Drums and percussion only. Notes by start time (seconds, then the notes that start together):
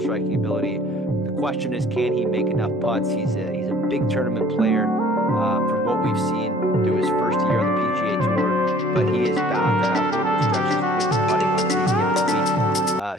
0.05 shaker
0.23 shaker
0.34 mid tom
0.51 shaker
0.63 shaker
0.81 shaker
1.09 mid tom, shaker
1.22 shaker
1.39 shaker
1.68 shaker
1.79 mid tom, shaker
1.97 shaker
2.26 shaker
2.38 shaker
2.55 mid tom, shaker
2.85 shaker
2.97 shaker
3.14 shaker
3.25 mid tom
3.43 shaker
3.55 shaker
3.73 shaker
4.01 mid tom, shaker
4.13 shaker
4.31 shaker
4.60 shaker
4.72 shaker
4.89 shaker
5.18 shaker
5.29 mid tom, shaker
5.47 shaker
5.76 shaker
5.88 shaker
6.04 mid tom, shaker
6.34 shaker
6.46 shaker
6.63 shaker
6.74 mid tom
6.92 shaker
7.04 shaker
7.22 shaker
7.50 mid tom, shaker
7.63 shaker
7.80 shaker
8.09 shaker
8.20 mid tom, shaker
8.38 shaker
8.67 shaker
8.79 shaker
8.96 mid tom, shaker
9.25 shaker
9.37 shaker
9.55 shaker
9.66 mid tom
9.84 shaker
9.96 shaker
10.13 shaker
10.41 mid tom, shaker
10.54 shaker
10.71 shaker
11.00 shaker
11.11 mid tom, shaker
11.29 shaker
11.58 shaker
11.70 shaker
11.87 mid tom, shaker
12.17 shaker
12.29 shaker
12.46 shaker
12.57 mid tom
12.75 shaker
12.87 shaker